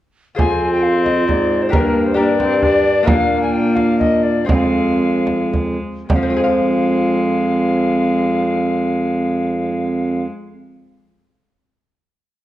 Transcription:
0.35 1.24 F2 medium
0.35 1.24 F2 soft
0.35 1.67 F4 soft
0.35 1.74 F4 medium
0.35 1.68 G#4 soft
0.35 1.69 C5 soft
0.35 0.70 G#5 medium
0.35 frame drum medium
0.39 1.69 C4 medium
0.72 0.84 G5 medium
0.82 1.03 F5 medium
1.04 1.27 D#5 medium
1.04 frame drum soft
1.27 1.69 G#2 soft
1.27 1.74 G#2 medium
1.27 1.63 D5 medium
1.27 frame drum soft
1.62 1.72 C5 medium
1.69 3.06 G2 medium
1.69 2.13 D4 soft
1.69 2.17 D4 medium
1.69 2.14 G4 soft
1.69 2.15 A#4 soft
1.69 2.08 A#4 medium
1.73 3.03 G2 soft
1.73 2.17 A#3 medium
1.73 frame drum medium
2.06 2.16 C5 medium
2.14 3.02 D4 soft
2.14 2.61 D4 medium
2.14 3.03 G4 soft
2.14 3.04 A#4 soft
2.14 3.08 D5 medium
2.18 2.40 A#3 medium
2.40 2.64 C4 medium
2.40 frame drum soft
2.62 3.07 D4 medium
2.62 3.06 G4 medium
2.62 frame drum soft
3.03 4.44 A#2 medium
3.03 4.44 A#2 soft
3.03 4.43 D4 soft
3.03 4.43 F4 soft
3.03 4.44 A#4 soft
3.03 3.41 F5 medium
3.07 4.45 A#3 medium
3.07 4.45 D4 medium
3.07 frame drum medium
3.42 3.53 G#5 medium
3.52 3.76 G5 medium
3.75 3.98 F5 medium
3.75 frame drum soft
3.98 4.24 D#5 medium
3.98 frame drum soft
4.22 4.47 D5 medium
4.45 5.78 F2 medium
4.45 5.76 F2 soft
4.45 6.03 C4 soft
4.45 5.78 C4 medium
4.45 6.03 F4 soft
4.45 6.04 G#4 soft
4.45 4.53 G5 medium
4.49 5.81 G#3 medium
4.49 5.50 F5 medium
4.49 frame drum medium
5.27 frame drum soft
5.53 frame drum soft
6.09 10.72 F2 soft
6.09 10.26 F2 medium
6.09 10.26 G#3 medium
6.09 10.26 C4 medium
6.09 6.15 G5 medium
6.09 frame drum medium
6.14 10.79 F3 soft
6.14 10.25 F5 medium
6.23 10.86 C4 soft
6.30 10.93 F4 soft
6.37 6.43 G#4 soft
6.44 11.07 F5 soft

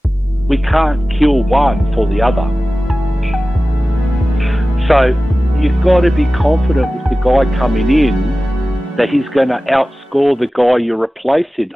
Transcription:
0.05 0.68 F#1 loud
0.05 5.26 C#3 medium
0.05 3.52 E3 medium
0.05 3.52 F#3 medium
0.05 3.52 A3 medium
0.05 5.26 E4 medium
0.71 1.76 F#1 loud
1.80 2.85 F#1 loud
2.90 3.53 F#1 medium
2.90 3.31 G#5 medium
3.34 3.54 F#5 medium
3.55 4.18 A1 loud
3.55 5.29 G#3 medium
3.55 7.02 A3 medium
3.55 5.29 B3 medium
4.21 5.26 A1 loud
5.30 6.36 B1 loud
5.30 7.04 D#3 medium
5.30 7.04 F#3 medium
5.30 7.04 B3 medium
5.30 7.04 F#4 medium
6.40 6.82 B1 loud
6.40 6.81 G#5 medium
6.83 7.04 F#5 medium
7.06 8.77 F#1 loud
7.06 10.49 E3 medium
7.06 10.49 F#3 medium
7.06 10.49 A3 medium
7.06 10.49 C#4 medium
7.06 10.49 F#4 medium
7.06 8.33 F#5 medium

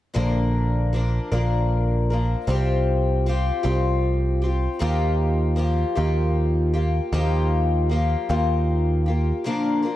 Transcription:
0.14 1.18 A#1 medium
0.14 0.93 A#2 medium
0.14 0.93 D3 medium
0.14 0.92 F3 medium
0.14 0.93 A#3 medium
0.14 0.93 D4 medium
0.14 0.94 A#4 medium
0.93 1.32 F3 medium
0.93 1.31 A#3 medium
0.93 1.31 D4 medium
0.93 1.30 A#4 medium
1.32 2.34 A#1 medium
1.32 2.11 A#2 soft
1.32 2.11 D3 medium
1.32 2.13 F3 medium
1.32 2.10 A#3 medium
1.32 2.10 D4 medium
1.32 2.09 A#4 medium
2.10 2.47 F3 soft
2.10 2.48 A#3 soft
2.10 2.49 D4 soft
2.10 2.49 A#4 soft
2.47 3.50 C2 medium
2.47 3.25 C3 medium
2.47 3.26 F3 medium
2.47 3.26 C4 medium
2.47 3.28 F4 medium
2.47 3.29 G4 medium
3.26 3.64 F3 medium
3.26 3.63 C4 medium
3.26 3.63 F4 medium
3.26 3.62 G4 medium
3.63 4.67 C2 medium
3.63 4.43 C3 medium
3.63 4.45 F3 medium
3.63 4.42 C4 medium
3.63 4.43 F4 medium
3.63 4.41 G4 medium
4.42 4.80 C4 soft
4.42 4.80 F4 soft
4.42 4.81 G4 soft
4.79 5.83 D#2 medium
4.79 5.58 D#3 medium
4.79 5.55 F3 medium
4.79 5.56 A#3 medium
4.79 5.58 F4 medium
4.79 5.58 G4 medium
5.56 5.96 F3 medium
5.56 5.95 A#3 medium
5.56 5.95 F4 medium
5.56 5.94 G4 medium
5.95 6.99 D#2 medium
5.95 6.75 D#3 medium
5.95 6.77 F3 medium
5.95 6.76 A#3 medium
5.95 6.74 F4 medium
5.95 6.72 G4 medium
6.74 7.12 A#3 soft
6.74 7.13 F4 soft
6.74 7.13 G4 medium
7.12 8.14 D#2 medium
7.12 7.90 D#3 medium
7.12 7.88 F3 medium
7.12 7.90 A#3 medium
7.12 7.91 F4 medium
7.12 7.91 G4 medium
7.89 8.29 F3 medium
7.89 8.29 A#3 medium
7.89 8.29 F4 medium
7.89 8.28 G4 medium
8.29 9.31 D#2 medium
8.29 9.08 D#3 medium
8.29 9.07 F3 medium
8.29 9.07 A#3 medium
8.29 9.07 F4 medium
8.29 9.05 G4 medium
9.06 9.45 A#3 soft
9.06 9.46 F4 soft
9.06 9.45 G4 soft
9.44 9.83 A#2 medium
9.44 9.84 D3 medium
9.44 9.84 F3 medium
9.44 9.84 A#3 medium
9.44 9.82 D4 medium
9.44 9.81 A#4 medium
9.83 9.96 F3 soft
9.83 9.96 A#3 soft
9.83 9.96 D4 soft
9.83 9.96 A#4 medium

